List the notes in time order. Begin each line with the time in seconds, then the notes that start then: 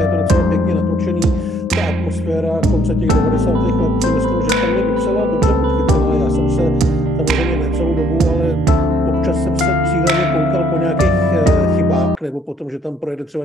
Already playing: F#2 D5 E5 F5
0.30 F2 G3 G#3 D#4 C5, kick, closed hi-hat
1.22 kick, closed hi-hat
1.70 F2, finger snap, closed hi-hat
2.63 A#1 G3 G#3 D#4, kick, closed hi-hat
3.09 A1 G3 A3 B3 C4 A4, kick, closed hi-hat
3.33 G4
3.55 B4
3.79 G4
4.02 C4 C5, closed hi-hat
4.24 B4
4.48 A3 B4, finger snap, closed hi-hat
4.72 G4
4.96 B4
5.19 G4
5.42 C#2 C4 A4, kick, closed hi-hat
5.64 B4
5.88 C2 C3 D#3 A#3 D4 G4, kick, closed hi-hat
6.12 A#3
6.34 D4
6.58 A#3
6.81 D#3, kick, closed hi-hat
7.06 D4
7.27 C2 C3, finger snap, closed hi-hat
7.50 A#3
7.73 D4
7.97 A#3
8.20 D#2 D#3, kick, closed hi-hat
8.43 D4
8.67 D2 D3 F3 C4 A4 E5, kick, closed hi-hat
8.91 C4
9.14 E4
9.36 C4
9.59 F3 F5, closed hi-hat
9.84 E4
10.05 D3 E5, closed hi-hat
10.10 finger snap
10.30 C4
10.54 E4
10.76 C4
10.98 F#2 F3 D5, kick, closed hi-hat
11.22 E4
11.45 F2 F3 G#3 D#4 G4 D#5, kick, closed hi-hat
11.69 D#4
11.93 G4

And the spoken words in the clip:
je to docela pěkně natočený. Ta atmosféra konce těch 90. let si myslím, že tam je docela dobře podchycená. Já jsem se samozřejmě ne celou dobu, ale občas jsem se cíleně koukal po nějakých eh, chybách, nebo potom, že tam projede třeba